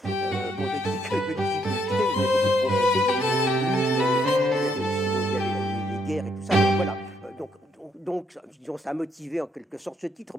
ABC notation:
X:1
M:3/4
L:1/16
Q:1/4=112
K:Clyd
V:1 name="Violin"
g2 f2 g2 a2 b2 g2 | a2 b2 c'4 b3 g | a2 g2 a2 b2 c'2 a2 | a4 g4 z4 |
g2 z8 z2 |]
V:2 name="Viola"
G2 F2 G2 A2 B2 G2 | A2 B2 c4 B3 G | A2 G2 A2 B2 c2 A2 | A4 G4 z4 |
G2 z8 z2 |]
V:3 name="Violin"
G2 F2 G2 A2 B2 G2 | A2 B2 c4 B3 G | A2 G2 A2 B2 c2 A2 | A4 G4 z4 |
G2 z8 z2 |]
V:4 name="Cello" clef=bass
G,,2 G,,2 G,,2 G,,2 G,,2 G,,2 | G,,2 G,,2 G,,2 G,,2 G,,2 G,,2 | C,8 D,4 | G,,8- G,,2 z2 |
G,,2 z8 z2 |]